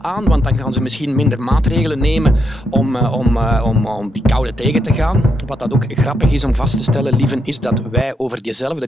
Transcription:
0.17 taiko high soft
0.26 taiko medium
0.26 taiko low-mid medium
0.26 taiko high medium
0.42 taiko low-mid medium
0.51 taiko low-mid medium
0.67 taiko high medium
0.77 taiko low-mid medium
0.77 taiko high medium
1.16 taiko low-mid medium
1.16 taiko high medium
1.26 taiko low-mid medium
1.26 taiko high medium
1.51 taiko medium
1.51 taiko low-mid medium
1.51 taiko high soft
1.66 taiko low-mid medium
1.66 taiko high medium
1.76 taiko low-mid medium
1.76 taiko high medium
2.01 taiko medium
2.01 taiko low-mid medium
2.16 taiko high medium
2.26 taiko medium
2.26 taiko low-mid medium
2.26 taiko mid medium
2.26 taiko high medium
2.66 taiko high soft
2.76 taiko low-mid medium
2.76 taiko mid medium
2.76 taiko high medium
3.01 taiko low-mid medium
3.01 taiko mid loud
3.16 taiko high soft
3.26 taiko medium
3.26 taiko low-mid medium
3.26 taiko mid medium
3.26 taiko high medium
3.41 taiko low-mid medium
3.41 taiko mid medium
3.51 taiko medium
3.51 taiko low-mid medium
3.51 taiko mid medium
3.51 taiko high soft
3.66 taiko low-mid medium
3.66 taiko mid medium
3.66 taiko high soft
3.76 taiko low-mid medium
3.76 taiko mid medium
3.76 taiko high medium
4.16 taiko high soft
4.25 taiko loud
4.25 taiko low-mid loud
4.25 taiko mid medium
4.25 taiko high medium
4.65 taiko low-mid medium
4.65 taiko mid medium
4.65 taiko high medium
4.75 taiko high medium
4.90 taiko low-mid medium
4.90 taiko mid loud
5.00 taiko medium
5.14 taiko low-mid loud
5.14 taiko mid medium
5.14 taiko high medium
5.24 taiko medium
5.24 taiko low-mid loud
5.24 taiko mid loud
5.24 taiko high medium
5.65 taiko high medium
5.74 taiko low-mid loud
5.74 taiko mid medium
5.74 taiko high medium
5.99 taiko low-mid medium
5.99 taiko mid loud
6.15 taiko high medium
6.23 taiko medium
6.23 taiko low-mid loud
6.23 taiko mid loud
6.23 taiko high medium
6.48 taiko medium
6.63 taiko low-mid medium
6.63 taiko mid medium
6.74 taiko high medium
6.88 taiko low-mid loud
6.88 taiko mid loud
6.99 taiko high medium
7.13 taiko low-mid loud
7.13 taiko mid medium
7.13 taiko high soft
7.23 taiko low-mid loud
7.23 taiko mid loud
7.23 taiko high medium
7.63 taiko high soft
7.71 taiko low-mid loud
7.71 taiko mid medium
7.71 taiko high medium
7.97 taiko low-mid loud
7.97 taiko mid medium

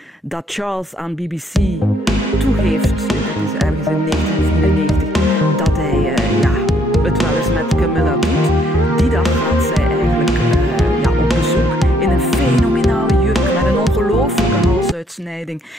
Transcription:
1.56 1.66 G#1 loud
1.56 1.72 G#3 medium
1.56 3.59 G#3 medium
1.56 3.59 C4 medium
1.56 3.59 A#4 medium
1.56 kick loud
1.82 1.92 G#2 medium
1.82 1.98 C4 medium
2.07 2.18 G#1 loud
2.07 2.23 G#3 medium
2.07 snare loud
2.33 2.43 G#1 medium
2.33 2.49 G#3 medium
2.46 2.56 G#1 medium
2.59 2.69 G#1 loud
2.59 2.75 G#3 medium
2.84 2.95 G#1 loud
2.84 3.00 C4 medium
2.84 kick medium
3.10 3.20 G#1 medium
3.10 3.26 G#3 medium
3.10 snare loud
3.36 3.46 G#2 loud
3.61 3.72 D#2 loud
3.61 3.77 G3 medium
3.61 5.64 G3 medium
3.61 5.64 D#4 medium
3.61 5.64 A#4 medium
3.61 kick loud
3.87 3.97 D#3 loud
3.87 4.03 D#4 medium
4.12 4.23 D#2 loud
4.12 4.29 G3 medium
4.12 snare loud
4.38 4.49 D#2 medium
4.38 4.54 G3 medium
4.51 4.61 D#2 loud
4.64 4.74 D#2 loud
4.64 4.80 G3 medium
4.89 5.00 D#2 medium
4.89 5.05 D#4 medium
4.89 kick medium
5.15 5.25 D#2 loud
5.15 5.31 G3 medium
5.15 5.55 C5 medium
5.15 snare loud
5.41 5.51 D#3 loud
5.54 5.68 A#4 medium
5.66 5.77 G#1 loud
5.66 7.69 C3 medium
5.66 7.69 A#3 medium
5.66 5.92 G4 medium
5.66 7.69 G#4 medium
5.66 kick loud
5.92 6.02 G#1 loud
5.92 6.16 F4 medium
6.18 6.28 G#1 loud
6.18 6.58 F4 medium
6.18 snare loud
6.30 6.41 G#2 medium
6.43 6.54 G#1 medium
6.43 kick medium
6.56 6.71 G4 medium
6.69 6.79 G#1 loud
6.69 6.96 G#4 medium
6.69 kick medium
6.94 7.05 G#1 medium
6.94 7.22 A#4 medium
6.94 kick medium
7.07 7.18 G#1 medium
7.20 7.31 G#1 loud
7.20 7.60 C5 medium
7.20 snare loud
7.46 7.56 G#1 loud
7.59 7.71 A#4 medium
7.71 7.82 D#2 loud
7.71 13.83 D#3 medium
7.71 11.78 A#3 medium
7.71 9.74 G4 medium
7.71 7.99 G4 medium
7.71 kick loud
7.97 8.08 D#2 loud
7.97 8.22 F4 medium
8.23 8.33 D#2 loud
8.23 8.50 F4 medium
8.23 snare loud
8.36 8.46 D#3 loud
8.48 8.59 D#2 loud
8.48 8.74 G4 medium
8.74 8.84 D#2 loud
8.74 9.27 A#4 loud
8.99 9.10 D#2 loud
8.99 kick medium
9.12 9.23 D#2 loud
9.25 9.36 D#2 loud
9.25 9.65 C5 medium
9.25 snare loud
9.51 9.61 D#2 loud
9.64 9.76 A#4 medium
9.76 9.87 A#1 loud
9.76 11.80 F4 medium
9.76 10.04 G4 loud
9.76 kick loud
10.02 10.13 A#1 loud
10.02 10.27 F4 medium
10.28 10.38 A#1 loud
10.28 10.68 F4 medium
10.28 snare loud
10.41 10.51 A#2 medium
10.53 10.64 A#1 medium
10.53 kick medium
10.66 10.81 G4 medium
10.79 10.89 A#1 loud
10.79 11.04 G#4 medium
10.79 kick medium
11.04 11.15 A#1 medium
11.04 11.32 A#4 medium
11.04 kick medium
11.18 11.28 A#1 medium
11.30 11.41 A#1 loud
11.30 11.70 C5 loud
11.30 snare loud
11.56 11.66 A#1 loud
11.69 11.83 A#4 medium
11.82 11.92 C2 loud
11.82 13.85 C4 medium
11.82 13.85 G4 medium
11.82 12.09 G4 loud
11.82 kick loud
12.07 12.18 C2 loud
12.07 12.32 F4 medium
12.33 12.43 C2 medium
12.33 12.81 F4 medium
12.33 snare loud
12.46 12.56 C3 medium
12.58 12.69 C2 medium
12.58 kick medium
12.84 12.95 C2 loud
12.84 13.37 G4 loud
12.84 kick medium
13.10 13.20 C2 loud
13.10 kick medium
13.23 13.33 C2 medium
13.35 13.46 C2 loud
13.35 13.44 C5 medium
13.35 snare loud
13.43 13.51 D5 medium
13.49 13.76 C5 medium
13.61 13.72 C2 medium
13.74 13.88 A#4 medium
13.87 13.97 G#1 loud
13.87 14.92 C3 medium
13.87 14.92 A#3 medium
13.87 14.12 G4 loud
13.87 14.92 G#4 medium
13.87 kick loud
14.12 14.23 G#1 loud
14.12 14.36 F4 medium
14.38 14.48 G#1 loud
14.38 14.78 F4 medium
14.38 snare loud
14.51 14.61 G#2 medium
14.64 14.74 G#1 medium
14.64 kick medium
14.76 14.91 G4 medium

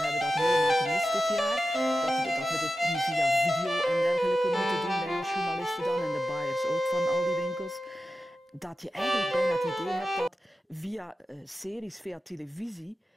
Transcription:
0.04 0.21 F5 medium
0.21 0.38 G5 medium
0.38 0.69 B4 medium
0.38 0.72 A5 medium
0.70 0.88 G5 medium
0.88 1.05 F5 medium
1.03 1.38 E5 medium
1.38 1.56 D5 medium
1.57 1.74 F5 medium
1.74 2.06 C4 medium
1.74 2.09 E5 medium
2.08 2.26 G5 medium
2.27 2.44 F5 medium
2.43 2.78 E5 medium
2.79 2.96 F5 medium
2.97 3.13 G5 medium
3.14 3.48 F5 medium
3.49 3.66 E5 medium
3.68 3.84 D5 medium
3.84 4.19 C5 medium
4.17 4.54 B4 medium
4.53 4.87 G3 medium
4.53 4.89 A4 medium
4.90 5.07 G4 medium
5.08 5.25 F4 medium
5.24 5.60 G4 medium
5.62 5.80 A4 medium
5.82 5.99 B4 medium
5.99 8.22 C5 medium
8.98 9.31 G4 medium
8.98 9.31 D5 medium
9.33 9.50 C5 medium
9.51 9.69 B4 medium
9.69 9.86 A4 medium
9.87 10.04 F#4 medium
10.02 10.20 G4 medium
10.20 10.28 B4 medium

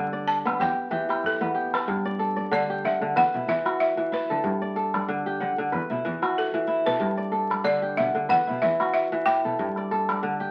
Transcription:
0.00 0.65 G2 medium
0.00 0.65 D3 medium
0.00 0.45 B3 medium
0.00 0.59 G4 medium
0.00 0.54 B4 medium
0.00 0.30 G5 medium
0.00 0.57 G5 medium
0.13 1.24 D5 medium
0.28 0.61 A5 medium
0.45 1.40 B3 medium
0.45 calabash click medium
0.60 0.68 E2 medium
0.60 0.91 G4 medium
0.60 1.20 G5 medium
0.60 calabash thump medium
0.60 calabash click soft
0.91 0.99 E2 medium
0.91 1.93 E3 medium
0.91 1.09 G4 medium
1.09 1.54 G4 medium
1.09 calabash click soft
1.24 1.71 A4 medium
1.24 calabash thump medium
1.24 calabash click soft
1.41 1.49 E2 medium
1.41 3.27 B3 medium
1.41 calabash click soft
1.54 2.69 G4 medium
1.74 2.55 B4 medium
1.74 calabash click medium
1.87 1.95 G2 medium
1.87 3.21 G2 medium
1.87 calabash thump medium
2.05 2.36 D5 medium
2.19 3.51 A4 medium
2.36 2.46 G2 medium
2.36 3.47 D5 medium
2.51 3.00 D3 medium
2.51 2.85 D5 medium
2.70 3.71 G4 medium
2.84 2.92 D3 medium
2.84 3.17 E5 medium
2.84 3.81 F#5 medium
3.01 3.21 D3 medium
3.16 3.24 E2 medium
3.16 4.39 B4 medium
3.16 3.49 F#5 loud
3.16 calabash thump medium
3.16 calabash click soft
3.34 3.42 B2 medium
3.34 4.12 E4 medium
3.48 3.56 E2 medium
3.48 3.96 E3 medium
3.48 3.79 E5 medium
3.65 4.50 F#4 medium
3.65 calabash click soft
3.80 4.13 E5 medium
3.97 4.49 E3 medium
4.12 5.69 E4 medium
4.12 4.73 B4 medium
4.30 4.38 D3 medium
4.30 4.76 A4 medium
4.44 5.78 G2 medium
4.44 4.53 G2 medium
4.44 calabash thump medium
4.62 4.94 D5 medium
4.76 6.08 A4 medium
4.94 5.03 G2 medium
4.94 6.05 D5 medium
4.94 calabash click soft
5.08 5.57 D3 medium
5.26 6.28 G4 medium
5.40 5.49 D3 medium
5.40 6.37 F#5 medium
5.58 5.78 D3 medium
5.72 5.81 E2 medium
5.72 6.95 B4 medium
5.72 calabash thump medium
5.72 calabash click soft
5.90 5.99 B2 medium
5.90 6.67 E4 medium
6.05 6.14 E2 medium
6.05 6.53 E3 medium
6.22 7.06 F#4 medium
6.22 calabash click soft
6.38 6.89 A4 medium
6.54 7.06 E3 medium
6.67 8.24 E4 medium
6.86 6.95 B2 medium
6.86 7.31 A4 medium
6.86 7.68 B4 medium
7.00 8.35 G2 medium
7.00 7.09 G2 medium
7.00 calabash thump medium
7.17 7.50 D5 medium
7.32 8.63 A4 medium
7.50 7.59 G2 medium
7.50 8.61 D5 medium
7.50 calabash click soft
7.64 8.13 D3 medium
7.64 7.98 D5 medium
7.82 8.86 G4 medium
7.97 8.07 B2 medium
7.97 8.31 E5 medium
7.97 8.94 F#5 medium
8.15 8.35 D3 medium
8.29 8.39 E2 medium
8.29 9.52 B4 medium
8.29 8.63 F#5 loud
8.29 calabash thump medium
8.29 calabash click soft
8.47 8.57 B2 medium
8.47 9.27 E4 medium
8.62 8.71 E2 medium
8.62 9.11 E3 medium
8.62 8.92 E5 medium
8.80 9.65 F#4 medium
8.80 calabash click soft
8.94 9.27 E5 medium
9.12 9.64 E3 medium
9.26 10.50 E4 medium
9.26 9.86 G5 medium
9.45 9.53 B2 medium
9.45 9.91 A4 medium
9.59 10.50 G2 medium
9.59 9.68 G2 loud
9.59 calabash thump medium
9.76 10.09 D5 medium
9.76 calabash click soft
9.91 10.50 A4 medium
9.91 calabash click soft
10.09 10.18 G2 medium
10.09 10.50 D5 medium
10.09 calabash click soft
10.23 10.50 D3 medium
10.40 10.50 G4 medium

